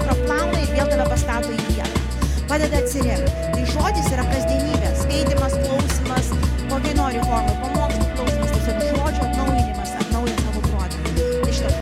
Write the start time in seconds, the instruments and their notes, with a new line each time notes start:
Already playing: string section B2 A3 B3 D4, soft synth lead D5, downlifter
0.00 log drum bass A1, shaker
0.11 log drum bass B1, soft synth lead B4, kick, hi-hat pedal, low conga, shaker
0.27 low bongo, shaker
0.38 soft synth lead D5, open hi-hat, shaker
0.53 log drum bass B1, cross-stick, low bongo, shaker
0.64 soft synth lead D5, kick, hi-hat pedal, high bongo, shaker
0.79 log drum bass B1, shaker
0.91 open hi-hat, shaker
1.05 log drum bass A1, shaker
1.16 kick, hi-hat pedal, low conga, shaker
1.32 shaker
1.43 open hi-hat, shaker
1.58 cross-stick, snare, low bongo, shaker
1.69 kick, hi-hat pedal, high bongo, shaker
1.85 snare, shaker
1.95 log drum bass B1, cross-stick, snare, open hi-hat, low bongo, low conga, shaker
2.11 shaker
2.21 log drum bass C#2, string section D#3 E3 B3, kick, hi-hat pedal, low conga, shaker
2.37 low bongo, shaker
2.49 open hi-hat, shaker
2.63 cross-stick, low bongo, shaker
2.74 soft synth lead B4, kick, hi-hat pedal, high bongo, shaker
2.90 shaker
3.01 log drum bass B1, soft synth lead C#5, open hi-hat, shaker
3.15 shaker
3.27 soft synth lead E5, kick, hi-hat pedal, low conga, shaker
3.43 shaker
3.53 log drum bass C#2, open hi-hat, shaker
3.69 cross-stick, low bongo, shaker
3.79 log drum bass B1, soft synth lead G#5, kick, hi-hat pedal, high bongo, shaker
3.95 shaker
4.06 log drum bass C#2, cross-stick, open hi-hat, low bongo, low conga, shaker
4.21 log drum bass B1, soft synth lead F#5, shaker
4.32 log drum bass C#2, soft synth lead E5, kick, hi-hat pedal, low conga, shaker
4.48 low bongo, shaker
4.59 open hi-hat, shaker
4.74 log drum bass C#2, cross-stick, low bongo, shaker
4.85 soft synth lead C#5, kick, hi-hat pedal, high bongo, shaker
5.00 log drum bass C#2, shaker
5.12 open hi-hat, shaker
5.26 log drum bass B1, shaker
5.37 log drum bass C#2, kick, hi-hat pedal, low conga, shaker
5.53 log drum bass C#2, shaker
5.64 open hi-hat, high bongo, shaker
5.79 log drum bass D2, cross-stick, snare, high bongo, low bongo, shaker
5.90 log drum bass C#2, kick, clap, hi-hat pedal, high bongo, shaker
6.06 cross-stick, shaker
6.16 log drum bass B1, cross-stick, snare, open hi-hat, low bongo, low conga, shaker
6.32 log drum bass C#2, shaker
6.43 log drum bass B1, string section A3 D4, kick, hi-hat pedal, low conga, shaker
6.58 low bongo, shaker
6.70 open hi-hat, shaker
6.85 cross-stick, low bongo, shaker
6.96 soft synth lead F#5, kick, hi-hat pedal, high bongo, shaker
7.11 shaker
7.22 log drum bass A1, soft synth lead F#5, open hi-hat, shaker
7.36 shaker
7.48 kick, hi-hat pedal, low conga, shaker
7.64 shaker
7.74 log drum bass B1, soft synth lead E5, open hi-hat, shaker
7.90 cross-stick, low bongo, shaker
8.01 log drum bass A1, kick, hi-hat pedal, high bongo, shaker
8.16 shaker
8.27 log drum bass B1, soft synth lead D5, cross-stick, open hi-hat, low bongo, low conga, shaker
8.42 log drum bass A1, shaker
8.53 log drum bass B1, soft synth lead E5, kick, hi-hat pedal, low conga, shaker
8.69 low bongo, shaker
8.80 soft synth lead D5, open hi-hat, shaker
8.95 log drum bass B1, cross-stick, low bongo, shaker
9.06 soft synth lead F#5, kick, hi-hat pedal, high bongo, shaker
9.21 log drum bass B1, shaker
9.33 open hi-hat, shaker
9.47 log drum bass A1, shaker
9.58 kick, hi-hat pedal, low conga, shaker
9.74 shaker
9.85 open hi-hat, shaker
10.00 cross-stick, snare, low bongo, shaker
10.11 kick, hi-hat pedal, high bongo, shaker
10.27 snare, shaker
10.38 log drum bass B1, cross-stick, snare, open hi-hat, low bongo, low conga, shaker
10.53 shaker
10.64 log drum bass C#2, string section B2 D#3 E3 B3, kick, hi-hat pedal, low conga, shaker
10.79 low bongo, shaker
10.91 open hi-hat, shaker
11.05 cross-stick, low bongo, shaker
11.16 soft synth lead B4, kick, hi-hat pedal, high bongo, shaker
11.32 shaker
11.43 log drum bass B1, soft synth lead C#5, open hi-hat, shaker
11.58 shaker
11.69 soft synth lead E5, kick, hi-hat pedal, low conga, shaker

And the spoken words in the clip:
praplauna ir vėl tave pastato į vietą, padeda atsirinkti. Tai žodis yra kasdienybė, skaitimas skaitymas, klausimas, kokiai nori formai, pamokslų klausimas, tiesiog žodžio atnaujinimas, atnaujint savo protą. Iš to